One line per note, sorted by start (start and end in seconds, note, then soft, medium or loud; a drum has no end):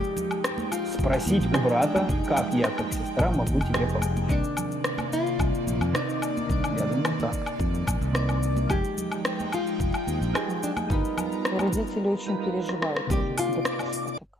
0.00 1.49 F3 medium
0.00 4.25 F3 medium
0.00 1.52 G#3 medium
0.00 4.25 G#3 medium
0.00 1.50 D#4 medium
0.00 4.25 D#4 medium
0.00 0.40 G4 loud
0.00 1.51 G4 medium
0.00 4.25 G5 medium
0.00 shaker soft
0.17 low conga medium
0.17 shaker medium
0.31 low woodblock medium
0.31 shaker soft
0.44 cross-stick loud
0.44 shaker soft
0.58 high conga loud
0.58 shaker soft
0.72 1.85 F4 loud
0.72 low woodblock medium
0.72 shaker medium
0.86 shaker soft
0.99 1.10 F1 medium
0.99 kick loud
0.99 shaker soft
1.13 low woodblock medium
1.13 shaker soft
1.26 1.38 D#2 medium
1.26 high conga medium
1.26 shaker medium
1.40 1.51 A#1 medium
1.40 shaker soft
1.52 2.05 F3 loud
1.52 2.05 D#4 medium
1.52 2.06 G4 medium
1.52 2.06 G#4 loud
1.52 cross-stick medium
1.52 low woodblock medium
1.52 shaker soft
1.69 shaker soft
1.82 2.09 D4 medium
1.82 shaker medium
1.96 high conga loud
1.96 low woodblock medium
1.96 shaker soft
2.06 2.20 F1 medium
2.06 3.70 F3 medium
2.06 3.71 D#4 medium
2.06 3.15 D#4 medium
2.06 3.71 G4 medium
2.06 kick loud
2.06 shaker soft
2.12 3.72 G#4 medium
2.24 shaker soft
2.37 low conga medium
2.37 low woodblock medium
2.37 shaker medium
2.51 shaker soft
2.64 cross-stick medium
2.64 shaker soft
2.78 high conga medium
2.78 low woodblock medium
2.78 shaker soft
2.92 kick medium
2.92 shaker medium
3.06 shaker soft
3.19 3.42 A#1 medium
3.19 kick loud
3.19 low woodblock medium
3.19 shaker soft
3.33 shaker soft
3.47 3.58 D#2 medium
3.47 kick loud
3.47 high conga medium
3.47 shaker medium
3.61 4.25 F1 loud
3.61 low woodblock medium
3.61 shaker soft
3.73 4.25 F3 medium
3.73 4.26 D#4 medium
3.73 4.26 G4 medium
3.73 4.27 G#4 loud
3.73 cross-stick medium
3.73 shaker soft
3.89 shaker soft
4.02 low woodblock medium
4.02 shaker medium
4.17 high conga medium
4.17 shaker soft
4.27 4.41 C2 medium
4.27 5.90 C3 medium
4.27 8.66 C3 medium
4.27 8.65 D#3 medium
4.27 5.92 D#3 medium
4.27 5.91 A#3 medium
4.27 8.66 A#3 medium
4.27 5.15 D4 loud
4.27 8.65 D5 medium
4.27 kick loud
4.27 shaker soft
4.32 5.93 D5 medium
4.44 shaker soft
4.57 low conga medium
4.57 low woodblock medium
4.57 shaker medium
4.72 shaker soft
4.84 cross-stick medium
4.84 shaker soft
4.98 high conga medium
4.98 low woodblock medium
4.98 shaker soft
5.13 5.98 F4 loud
5.13 shaker medium
5.27 shaker soft
5.39 5.51 C2 medium
5.39 kick loud
5.39 low woodblock medium
5.39 shaker soft
5.54 shaker soft
5.67 5.78 A#1 medium
5.67 high conga medium
5.67 shaker medium
5.81 5.92 F2 medium
5.81 low woodblock medium
5.81 shaker soft
5.93 6.46 C3 medium
5.93 6.46 A#3 medium
5.93 6.47 D#4 medium
5.93 6.37 D#4 medium
5.93 6.47 D5 loud
5.93 cross-stick medium
5.93 shaker soft
6.09 shaker soft
6.22 low woodblock medium
6.22 shaker medium
6.37 6.51 D4 medium
6.37 high conga medium
6.37 shaker soft
6.47 6.61 C2 medium
6.47 8.10 C3 medium
6.47 8.12 D#3 medium
6.47 8.11 A#3 medium
6.47 kick loud
6.47 shaker soft
6.51 7.02 D4 medium
6.51 8.13 D5 medium
6.64 low woodblock medium
6.64 shaker soft
6.78 low conga medium
6.78 shaker medium
6.92 shaker soft
7.05 cross-stick medium
7.05 low woodblock medium
7.05 shaker soft
7.19 high conga medium
7.19 shaker soft
7.32 kick medium
7.32 shaker medium
7.46 low woodblock medium
7.46 shaker soft
7.60 7.82 F2 medium
7.60 kick loud
7.60 shaker soft
7.74 shaker soft
7.87 7.99 A#1 medium
7.87 kick loud
7.87 high conga medium
7.87 low woodblock medium
7.87 shaker medium
8.01 8.66 C2 loud
8.01 shaker soft
8.13 8.66 C3 medium
8.13 8.66 A#3 medium
8.13 8.67 D#4 medium
8.13 8.67 D5 loud
8.13 cross-stick medium
8.13 shaker soft
8.29 low woodblock medium
8.29 shaker soft
8.43 shaker medium
8.57 high conga medium
8.57 shaker soft
8.67 8.81 F1 medium
8.67 10.30 F3 medium
8.67 10.87 F3 medium
8.67 10.87 G#3 medium
8.67 10.31 D#4 medium
8.67 11.96 D#4 medium
8.67 9.21 G4 loud
8.67 10.32 G4 medium
8.67 10.88 G5 medium
8.67 kick loud
8.67 low woodblock medium
8.67 shaker soft
8.73 10.33 G#3 medium
8.84 shaker soft
8.98 low conga medium
8.98 shaker medium
9.12 low woodblock medium
9.12 shaker soft
9.25 cross-stick loud
9.25 shaker soft
9.40 high conga medium
9.40 shaker soft
9.52 10.67 F4 loud
9.52 low woodblock medium
9.52 shaker medium
9.67 shaker soft
9.80 9.91 F1 medium
9.80 kick loud
9.80 shaker soft
9.94 low woodblock medium
9.94 shaker soft
10.07 10.19 D#2 medium
10.07 high conga medium
10.07 shaker medium
10.21 10.32 A#1 medium
10.21 shaker soft
10.34 10.86 F3 medium
10.34 10.86 D#4 medium
10.34 10.87 G4 medium
10.34 10.87 G#4 loud
10.34 cross-stick medium
10.34 low woodblock medium
10.34 shaker soft
10.50 shaker soft
10.63 10.71 D4 medium
10.63 shaker medium
10.77 high conga medium
10.77 low woodblock medium
10.77 shaker soft
10.87 11.01 G1 medium
10.87 12.23 G3 medium
10.87 11.99 G3 medium
10.87 11.99 B3 medium
10.87 12.24 D#4 medium
10.87 12.25 F4 medium
10.87 11.99 F4 medium
10.87 11.99 A#5 medium
10.87 kick loud
10.87 shaker soft
10.91 11.97 D#4 medium
10.91 12.25 A#4 medium
10.91 12.26 B4 loud
11.05 shaker soft
11.18 low conga medium
11.18 low woodblock medium
11.18 shaker medium
11.32 shaker soft
11.45 cross-stick medium
11.45 shaker soft
11.59 high conga medium
11.59 low woodblock medium
11.59 shaker soft
11.73 kick medium
11.73 shaker medium
11.87 shaker soft
12.26 12.38 G3 medium
12.26 12.38 D#4 medium
12.26 12.38 F4 medium
12.26 12.39 A#4 medium
12.26 12.39 B4 medium
12.39 13.05 G3 medium
12.39 13.06 D#4 medium
12.39 13.07 F4 medium
12.43 13.08 A#4 medium
12.43 13.08 B4 medium
12.69 cross-stick soft
12.82 cross-stick medium
12.97 cross-stick medium
13.07 13.21 C2 medium
13.07 14.18 C3 medium
13.07 14.18 A#3 medium
13.07 14.18 D#4 medium
13.07 14.18 D5 medium
13.07 14.18 D6 medium
13.07 kick loud
13.07 shaker soft
13.11 13.39 G4 loud
13.11 14.18 D5 medium
13.38 14.18 F4 medium
13.38 open hi-hat medium
13.38 low woodblock medium
13.38 shaker medium
13.52 shaker soft
13.65 cross-stick loud
13.65 shaker soft
13.79 low woodblock medium
13.79 shaker soft
13.93 open hi-hat medium
13.93 shaker medium
14.07 shaker soft